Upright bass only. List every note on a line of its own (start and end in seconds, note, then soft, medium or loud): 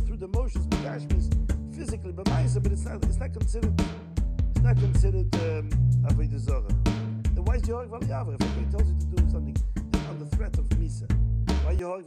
0.00 0.20 D2 medium
0.55 0.69 D2 medium
0.73 1.04 D3 loud
1.11 1.42 D2 medium
1.49 1.81 D2 loud
1.88 2.19 E2 medium
2.27 2.58 B1 medium
2.65 2.96 D2 medium
3.02 3.34 E2 loud
3.63 3.77 E2 loud
3.80 4.11 E3 medium
4.17 4.49 E2 medium
4.56 4.88 B1 medium
4.95 5.27 G#1 medium
5.33 5.65 G#1 medium
5.71 6.03 B1 medium
6.10 6.42 A1 medium
6.69 6.84 A1 medium
6.86 7.18 A2 medium
7.25 7.57 C#2 medium
7.63 7.95 E2 medium
8.01 8.33 A1 medium
8.40 8.72 C#2 loud
8.79 9.11 D2 medium
9.18 9.49 D2 loud
9.76 9.91 D2 medium
9.94 10.26 D3 loud
10.33 10.64 D2 medium
10.71 11.03 A1 medium
11.10 11.42 A1 loud
11.47 11.79 C#2 loud